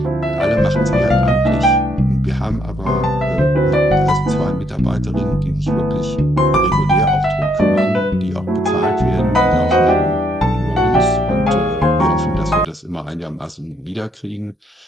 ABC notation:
X:1
M:4/4
L:1/8
Q:1/4=171
K:G
V:1 name="Grand piano"
z e d c B d =f _e | e g z6 | c' a e c B d f b- | b z6 z |
z4 c' d' b g | f e _e d =e B z2 | z [_A_a] [=Aef=a]3 [B^dfb]2 [Fcdf] | [Gdeg]3 [Aa]2 [Ff] [Gdeg]2- |
[Gdeg] [_A_d=f_a]2 [cfac'] [dg_b_d']3 [_eac'_e'] |]
V:2 name="Grand piano"
[=F,CE]3 z [F,A,B,E]3 z | [E,A,D]3 z4 z | [C,G,B,]3 z [E,F,C]3 z | [E,A,B,] z4 [E,A,B,] z2 |
[E,A,B,]3 z [E,F,C] z3 | z3 [A,B,F] z4 | [F,A,E]4 [A,C^D]4 | [E,G,D]8 |
[_D,_A,C] z3 [=F,G,_D]4 |]
V:3 name="Fingered electric bass" clef=bass
D,,3 G,,,2 B,,, C,,2- | C,,3 C,,3 A,,,2- | A,,,3 D,,3 G,,,2- | G,,,3 B,,,3 G,,,2- |
G,,,3 D,,2 A,,, G,,,2- | G,,,3 G,,3 F,,2- | F,,3 B,,,3 E,,2- | E,,3 B,,,3 _B,,,2- |
_B,,,3 _E,,3 _A,,,2 |]